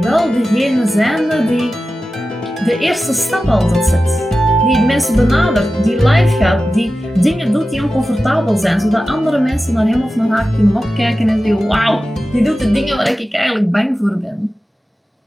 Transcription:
X:1
M:6/8
L:1/16
Q:3/8=138
K:Am
V:1 name="Mandolin"
e2 f4 e2 e4 | B4 B2 A4 d2 | e6 g6 | ^g6 e4 B2 |
z2 b2 a2 g6 | a6 g4 e2 | e2 f4 e6 | A8 z4 |
[K:C] c4 e2 d2 c2 B2 | A3- A/2 A/2 G2 B4 c2 | d4 c2 d4 z2 | e6 ^G4- G/2 z3/2 |
e6 ^c4 c2 | d4 f2 d4- d/2 z3/2 | c4 e2 d2 B4 |]
V:2 name="Nylon-string guitar"
A,2 [EAB]2 [EAB]2 E,2 [EAB]2 [EAB]2 | E,2 [EAB]2 [EAB]2 E,2 [EAB]2 [EAB]2 | E,2 [EAB]2 [EAB]2 B,,2 [EAB]2 [EAB]2 | E,2 [E^GB]2 [EGB]2 B,,2 [EGB]2 [EGB]2 |
A,2 [GAc]2 [GAc]2 E,2 [GAc]2 [GAc]2 | E,2 [GAc]2 [GAc]2 E,2 [GAc]2 [GAc]2 | A,2 [GAc]2 [GAc]2 E,2 [GAc]2 [GAc]2 | C2 [GAc]2 [GAc]2 E,2 [GAc]2 [GAc]2 |
[K:C] C2 [Gce]2 [Gce]2 G,2 [Gce]2 [Gce]2 | A,2 [Ace]2 [Ace]2 E,2 [Ace]2 [Ace]2 | D,2 [CDF]2 [CDF]2 A,2 [CDF]2 [CDF]2 | E,2 [DE^G]2 [DEG]2 B,,2 [DEG]2 [DEG]2 |
A,2 [GA^c]2 [GAc]2 E,2 [GAc]2 [GAc]2 | D,2 [DFA]2 [DFA]2 A,2 [DFA]2 [DFA]2 | G,2 [DGc]2 [DGc]2 G,2 [DGB]2 [DGB]2 |]
V:3 name="Upright bass" clef=bass
z12 | z12 | z12 | z12 |
A,,,6 E,,6 | A,,,6 E,,6 | A,,,6 E,,6 | A,,,6 E,,6 |
[K:C] C,,6 C,6 | A,,,6 A,,6 | D,,6 D,6 | E,,6 E,6 |
A,,,6 A,,6 | D,,6 D,6 | G,,,6 G,,,6 |]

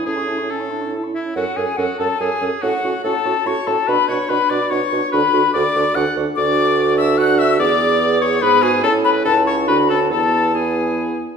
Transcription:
X:1
M:3/4
L:1/16
Q:1/4=144
K:A
V:1 name="Flute"
a c' a c' a c' a c' a c' e2 | [K:F#m] f2 g2 f2 a2 g4 | f4 a4 c'2 a2 | b2 c'2 b2 d'2 c'4 |
b4 d'4 f'2 z2 | [K:Emix] d'6 e'2 f'2 e'2 | d'6 c'2 b2 g2 | a2 b2 a2 c'2 b2 a2 |
a4 g6 z2 |]
V:2 name="Oboe"
G4 A4 z2 E2 | [K:F#m] F2 G2 F2 A2 G4 | F4 A4 c2 A2 | B2 c2 B2 d2 c4 |
B4 d4 f2 z2 | [K:Emix] d6 e2 f2 e2 | d6 c2 B2 G2 | A2 B2 A2 c2 B2 A2 |
A4 G6 z2 |]
V:3 name="Clarinet"
C4 C2 D2 E4 | [K:F#m] A2 A2 A2 A2 A2 A2 | F2 F2 F2 F2 F2 F2 | F2 F2 F2 F2 F2 F2 |
F2 F2 F2 F2 F2 F2 | [K:Emix] F8 F4 | G8 G2 F2 | E4 E4 F4 |
E4 E6 z2 |]
V:4 name="French horn"
E C E C E C E C E C E C | [K:F#m] C2 C2 C2 C2 C2 C2 | C2 C2 C2 C2 C2 C2 | D2 D2 D2 D2 D2 D2 |
D2 D2 D2 D2 D2 D2 | [K:Emix] D8 D4 | B,8 B,4 | C4 C4 D2 C2 |
B,4 B,6 z2 |]
V:5 name="Bassoon" clef=bass
A,,8- A,,2 z2 | [K:F#m] F,,2 F,,2 F,,2 F,,2 F,,2 F,,2 | A,,2 A,,2 A,,2 A,,2 A,,2 A,,2 | B,,2 B,,2 B,,2 B,,2 B,,2 B,,2 |
D,,2 D,,2 D,,2 D,,2 D,,2 D,,2 | [K:Emix] D,,12 | E,,8 G,,4 | A,,4 C,,4 D,,4 |
E,,8- E,,2 z2 |]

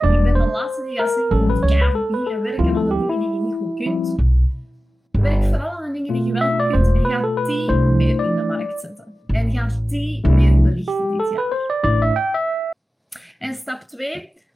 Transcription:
X:1
M:4/4
L:1/16
Q:"Swing 16ths" 1/4=94
K:C
V:1 name="Tine electric piano"
d2 c4 _B2 A =B ^c B A B A2 | F A G E8- E2 z3 | z8 e d c2 B A B2 | c3 d4 z8 z |
z4 G2 A B c d d e g e3 |]
V:2 name="Tine electric piano"
[G,_B,D]2 z6 [F,G,^C]2 z6 | [F,G,CE]2 z6 [F,G,CE]2 z6 | z6 [B,,A,F]8- [B,,A,F]2 | [A,DE]6 z8 z2 |
[A,DE]2 z8 [A,DE]2 z4 |]
V:3 name="Upright bass" clef=bass
E,,,3 z4 z A,,,2 ^C,,2 z4 | D,,3 z6 z B,,,2 z4 | G,,,3 z6 z E,,,2 z4 | C,,3 z6 z A,,,6 |
C,,3 z6 z A,,,2 z4 |]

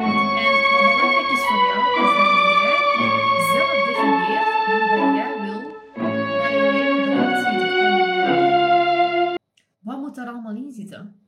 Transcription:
X:1
M:3/4
L:1/8
Q:1/4=59
K:A
V:1 name="Violin section"
c'3 b d'2 | c'2 a3 z | c2 f2 ^e2 |]
V:2 name="Viola section"
c3 B d2 | c2 A3 z | C2 F2 ^E2 |]
V:3 name="Violin section"
z2 [B,E]2 [B,E]2 | z2 [CE]2 [CE]2 | [CE]2 [B,D]2 [B,C]2 |]
V:4 name="Cello section" clef=bass
G,,2 z4 | A,,2 z4 | A,,2 B,,2 C,2 |]
V:5 name="Double bass section" clef=bass
G,,,2 z4 | A,,,2 z4 | A,,,2 B,,,2 C,,2 |]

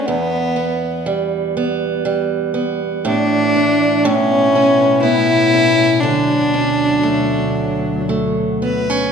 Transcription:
X:1
M:3/4
L:1/16
Q:1/4=60
K:D
V:1 name="Fiddle"
B,4 z8 | D4 C4 E4 | D8 z2 B2 |]
V:2 name="Steel-string acoustic guitar"
E,,2 B,2 G,2 B,2 G,2 B,2 | A,,2 D2 A,,2 C2 B,2 C2 | D,2 C2 A,4 A,2 B, C |]
V:3 name="String section" clef=bass
z12 | [A,,E,D]4 [B,,A,B,]8 | [D,,F,]12 |]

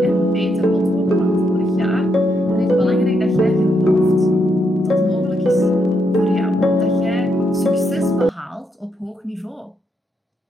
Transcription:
X:1
M:4/4
L:1/16
Q:"Swing 16ths" 1/4=87
K:F#dor
V:1 name="Kalimba"
B3 A3 G6 c3 B- | B3 A3 F6 c3 B- | B3 A3 c6 c3 B |]
V:2 name="Tine electric piano"
[F,A,CEG]3 [F,A,CEA]3 [F,A,CEFG]3 z [F,A,CEG]3 z [F,A,CEA]2 | [F,G,B,DF]3 [D,F,B,DF]3 [F,G,B,D^EF]6- [F,G,B,DEF] z3 | [F,A,CEG]3 [F,A,CEg]3 [F,A,CEA]3 z [F,A,CEFG]3 z [F,A,CEG]2 |]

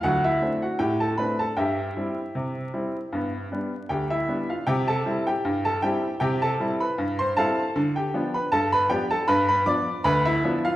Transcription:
X:1
M:2/4
L:1/16
Q:"Swing 16ths" 1/4=78
K:C
V:1 name="Upright piano"
[^F^f] [Ee]2 [Ff] [Gg] [Aa] [Bb] [Aa] | [Geg]8- | [Geg]4 [Gg] [Ee]2 [Ff] | [Gg] [Aa]2 [Gg]2 [Aa] [Gg]2 |
[Gg] [Aa]2 [Bb]2 [cc'] [Afa]2- | [Afa] [Gg]2 [Bb] [Aa] [Bb] [Gg] [Aa] | [Bb] [Bb] [dd']2 [Bb] [Ee]2 [Ff] |]
V:2 name="Upright piano"
[D,,^F,]2 [A,CD]2 A,,2 [A,CD]2 | G,,2 [G,CE]2 C,2 [G,CE]2 | [G,,B,]2 [G,B,D]2 D,,2 [G,B,D]2 | C,2 [G,CE]2 G,,2 [G,CE]2 |
C,2 [G,CE]2 G,,2 [G,CE]2 | D,2 [F,B,D]2 G,,2 [F,B,D]2 | G,,2 [F,B,D]2 D,,2 [F,B,D]2 |]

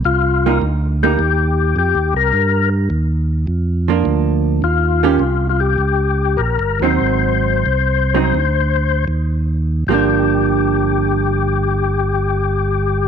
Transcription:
X:1
M:4/4
L:1/16
Q:"Swing" 1/4=102
K:Gm
V:1 name="Tonewheel organ"
F4 z2 G6 G2 B2- | B2 z12 z2 | F4- F3/2 F/2 G6 B2 c2- | c12 z4 |
G16 |]
V:2 name="Hollow-body jazz guitar"
z2 [G,B,E]2 z2 [G,B,E]2 z8 | z8 z2 [F,B,D]6 | z2 [E,B,_DG]2 z8 z2 [^F,CE]2- | [^F,CE]4 z2 [_G,CE]2 z8 |
[F,B,D]16 |]
V:3 name="Tonewheel organ" clef=bass
C,,4 D,,4 E,,4 (3F,,2 E,,2 C,,2 | G,,4 E,,4 F,,4 D,,4 | E,,4 C,,4 _D,,4 (3B,,,2 G,,,2 E,,2 | _A,,,4 C,,4 D,,4 E,,4 |
G,,,16 |]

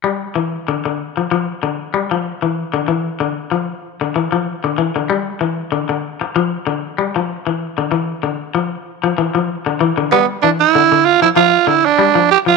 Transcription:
X:1
M:4/4
L:1/16
Q:"Swing 16ths" 1/4=96
K:C
V:1 name="Tenor saxophone"
z16 | z16 | z16 | z16 |
B,2 D E3 F E F2 E D3 G F |]
V:2 name="Clean electric guitar" clef=bass
G,2 E,2 D, D,2 F, F,2 D,2 G, F,2 E,- | E, D, E,2 D,2 F,2 z D, E, F,2 D, E, D, | G,2 E,2 D, D,2 z F,2 D,2 G, F,2 E,- | E, D, E,2 D,2 F,2 z F, E, F,2 D, E, D, |
G,2 E,2 D, D,2 F, F,2 D,2 G, F,2 F, |]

